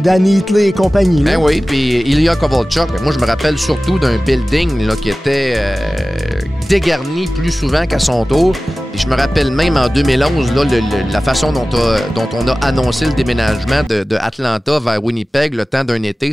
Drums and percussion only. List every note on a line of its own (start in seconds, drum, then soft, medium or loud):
0.10 high conga medium
0.19 closed hi-hat soft
0.40 closed hi-hat medium
0.40 high conga medium
0.62 closed hi-hat soft
0.75 high conga medium
0.83 kick loud
0.83 closed hi-hat medium
1.05 closed hi-hat medium
1.18 kick loud
1.26 closed hi-hat medium
1.48 open hi-hat medium
1.52 closed hi-hat medium
1.55 closed hi-hat medium
1.69 snare loud
1.69 clap medium
1.69 closed hi-hat medium
1.91 closed hi-hat medium
2.12 closed hi-hat medium
2.33 closed hi-hat medium
2.55 kick loud
2.55 closed hi-hat medium
2.76 closed hi-hat medium
2.89 kick loud
2.98 closed hi-hat medium
3.19 kick medium
3.19 open hi-hat medium
3.23 closed hi-hat medium
3.26 closed hi-hat medium
3.41 snare loud
3.41 clap loud
3.41 closed hi-hat medium
3.62 closed hi-hat medium
3.84 closed hi-hat medium
4.05 closed hi-hat medium
4.26 kick loud
4.26 closed hi-hat medium
4.48 closed hi-hat medium
4.60 kick loud
4.69 closed hi-hat medium
4.91 open hi-hat medium
4.95 closed hi-hat medium
4.98 closed hi-hat medium
5.12 snare loud
5.12 clap loud
5.12 closed hi-hat medium
5.33 closed hi-hat medium
5.55 closed hi-hat medium
5.76 closed hi-hat soft
5.98 kick loud
5.98 closed hi-hat medium
6.19 closed hi-hat medium
6.32 kick loud
6.41 closed hi-hat medium
6.62 kick medium
6.62 open hi-hat medium
6.66 closed hi-hat medium
6.69 closed hi-hat medium
6.83 snare loud
6.83 clap medium
6.83 closed hi-hat medium
7.05 closed hi-hat medium
7.26 closed hi-hat medium
7.48 closed hi-hat medium
7.60 closed hi-hat soft
7.69 kick loud
7.69 closed hi-hat medium
7.91 closed hi-hat medium
8.03 kick loud
8.03 high conga loud
8.12 closed hi-hat medium
8.33 open hi-hat medium
8.33 high conga medium
8.38 closed hi-hat medium
8.41 closed hi-hat medium
8.55 snare loud
8.55 clap medium
8.55 closed hi-hat medium
8.68 high conga medium
8.68 low conga medium
8.76 closed hi-hat medium
8.97 closed hi-hat medium
8.97 high conga medium
9.19 closed hi-hat soft
9.32 high conga medium
9.41 kick loud
9.41 closed hi-hat medium
9.62 closed hi-hat medium
9.74 kick loud
9.74 high conga medium
9.74 low conga medium
9.84 closed hi-hat medium
10.05 kick medium
10.05 open hi-hat loud
10.05 low conga medium
10.09 closed hi-hat medium
10.12 closed hi-hat medium
10.26 snare loud
10.26 clap medium
10.26 closed hi-hat medium
10.39 high conga medium
10.48 closed hi-hat medium
10.69 closed hi-hat medium
10.69 high conga medium
10.91 closed hi-hat medium
11.04 high conga medium
11.12 kick loud
11.12 closed hi-hat medium
11.34 closed hi-hat medium
11.46 kick loud
11.46 high conga loud
11.55 closed hi-hat medium
11.75 open hi-hat loud
11.75 high conga medium
11.81 closed hi-hat medium
11.84 closed hi-hat medium
11.98 snare loud
11.98 clap medium
11.98 closed hi-hat medium
12.10 high conga medium
12.10 low conga medium
12.19 closed hi-hat medium
12.40 closed hi-hat medium
12.40 high conga medium
12.62 closed hi-hat medium
12.74 high conga medium
12.83 kick loud
12.83 closed hi-hat medium
12.96 snare soft
13.05 closed hi-hat medium
13.17 kick loud
13.17 high conga loud
13.17 low conga medium
13.26 closed hi-hat medium
13.48 kick medium
13.48 open hi-hat loud
13.48 low conga medium
13.52 closed hi-hat medium
13.55 closed hi-hat medium
13.69 snare loud
13.69 clap loud
13.69 closed hi-hat medium
13.82 high conga medium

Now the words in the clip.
Danny Hitley et compagnie. là. Ben oui, puis Ilya Kovalchuk, ben moi je me rappelle surtout d'un building là, qui était euh, dégarni plus souvent qu'à son tour. Puis je me rappelle même en 2011 là, le- le- la façon dont, on a annoncé le déménagement de, de Atlanta vers Winnipeg le temps d'un été.